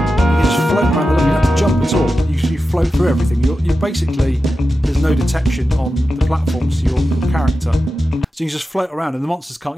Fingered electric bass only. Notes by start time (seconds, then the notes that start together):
Already playing: G#1
0.19 D#2
0.57 D#3
0.69 muted fingered electric bass stroke
0.83 C#2
1.07 C#2
1.19 G#1
1.43 D#2
1.68 F#1
1.94 G#1
2.18 D#2
2.57 D#2
2.94 D#2
3.19 C#2
3.59 D#2
3.96 D#2
4.20 C#2
4.59 C#2
4.95 C#2
5.21 B1
5.60 C#2
5.96 C#2
6.21 D#2
6.60 D#2
6.97 D#2
7.23 C#2
7.62 D#2
7.99 D#2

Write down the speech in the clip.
you can just float around the level. You don't have to jump at all. You, you float through everything. You you basically there's no detection on the platforms to your, your character, so you can just float around and the monsters can't.